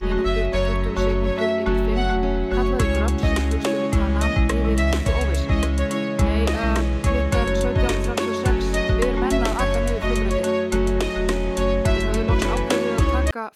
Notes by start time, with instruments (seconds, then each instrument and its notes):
Already playing: sub bass E1, nylon-string guitar F#2 F#3 A3 C#4
0.11 marimba A3 C#4 F#4
0.25 sub bass F#1, violin section E5
0.53 sub bass F#1, nylon-string guitar F#2, violin section C#5
0.96 sub bass F#1, marimba A3 C#4 F#4, violin section C#5
1.10 nylon-string guitar A3
1.25 violin section C#5
1.38 marimba A3 C#4 F#4, violin section E5
1.66 sub bass F#1, nylon-string guitar F#3 A3 C#4, marimba A3 C#4 F#4
1.95 violin section F#5
2.09 sub bass E1, marimba A3 C#4 F#4
2.23 nylon-string guitar C#4
2.51 sub bass F#1, marimba A3 C#4 F#4, violin section C#5
2.79 sub bass C#2, nylon-string guitar C#3, marimba G#3 C#4 E4, violin section C#5, kick, closed hi-hat
2.95 closed hi-hat
3.08 closed hi-hat
3.23 sub bass C#2, marimba G#3 C#4 E4, violin section D#5, kick
3.36 nylon-string guitar G#3, cross-stick, snare, closed hi-hat
3.51 closed hi-hat
3.64 marimba G#3 C#4 E4, violin section C#5, snare, closed hi-hat
3.93 sub bass C#2, nylon-string guitar E3 G#3 C#4, marimba G#3 C#4 E4, kick, closed hi-hat
4.21 violin section D#5, closed hi-hat
4.36 sub bass B1, marimba G#3 C#4 E4, kick
4.49 nylon-string guitar C#4, cross-stick, closed hi-hat
4.64 marimba G#3 C#4 E4
4.78 sub bass C#2, violin section E5, closed hi-hat
4.93 snare
5.06 sub bass C#2, nylon-string guitar C#3, violin section C#5, kick, closed hi-hat
5.21 closed hi-hat
5.35 closed hi-hat
5.49 sub bass C#2, marimba G#3 C#4 E4, violin section D#5, kick
5.63 nylon-string guitar G#3, cross-stick, closed hi-hat
5.78 violin section C#5, closed hi-hat
5.90 marimba G#3 C#4 E4, violin section C#5, closed hi-hat
6.19 sub bass C#2, nylon-string guitar E3 G#3 C#4, marimba G#3 C#4 E4, kick, closed hi-hat
6.47 violin section D#5, snare, closed hi-hat
6.62 sub bass B1, marimba G#3 C#4 E4
6.76 nylon-string guitar C#4, cross-stick, snare, closed hi-hat
7.04 sub bass C#2, marimba G#3 C#4 E4, violin section C#5, kick, closed hi-hat
7.32 sub bass F#1, nylon-string guitar F#2, marimba A3 C#4 F#4, violin section C#5, kick, closed hi-hat
7.48 closed hi-hat
7.61 closed hi-hat
7.75 sub bass F#1, marimba A3 C#4 F#4, violin section D#5, kick
7.89 nylon-string guitar A3, cross-stick, snare, closed hi-hat
8.04 closed hi-hat
8.17 marimba A3 C#4 F#4, violin section C#5, snare, closed hi-hat
8.45 sub bass F#1, nylon-string guitar F#3 A3 C#4, marimba A3 C#4 F#4, kick, closed hi-hat
8.74 violin section D#5, closed hi-hat
8.89 sub bass E1, marimba A3 C#4 F#4, kick
9.02 nylon-string guitar C#4, cross-stick, closed hi-hat
9.17 marimba A3 C#4 F#4
9.30 sub bass F#1, violin section E5, closed hi-hat
9.45 snare
9.59 sub bass F#1, nylon-string guitar F#2, violin section C#5, closed hi-hat
9.74 closed hi-hat
9.87 closed hi-hat
10.02 sub bass F#1, marimba A3 C#4 F#4, violin section D#5
10.15 nylon-string guitar A3, closed hi-hat
10.30 violin section C#5, closed hi-hat
10.43 marimba A3 C#4 F#4, violin section C#5, closed hi-hat
10.72 sub bass F#1, nylon-string guitar F#3 A3 C#4, marimba A3 C#4 F#4, closed hi-hat
10.87 closed hi-hat
11.00 violin section D#5, snare, closed hi-hat
11.15 sub bass E1, marimba A3 C#4 F#4
11.29 nylon-string guitar C#4, cross-stick, snare, closed hi-hat
11.57 sub bass F#1, marimba A3 C#4 F#4, violin section C#5, closed hi-hat
11.85 sub bass F#1, nylon-string guitar F#2, marimba A3 E4 F#4, violin section E5, kick, closed hi-hat
12.00 closed hi-hat
12.14 nylon-string guitar A3, closed hi-hat
12.28 sub bass F#1, marimba A3 E4 F#4, violin section B4, kick
12.42 nylon-string guitar E3 A3 C#4, cross-stick, snare, closed hi-hat
12.57 closed hi-hat
12.70 nylon-string guitar E3, marimba A3 E4 F#4, violin section C#5, snare, closed hi-hat
12.98 sub bass C#2, nylon-string guitar C#3, marimba C#4 D#4 E4, violin section C#5, kick, closed hi-hat
13.27 violin section D#5, closed hi-hat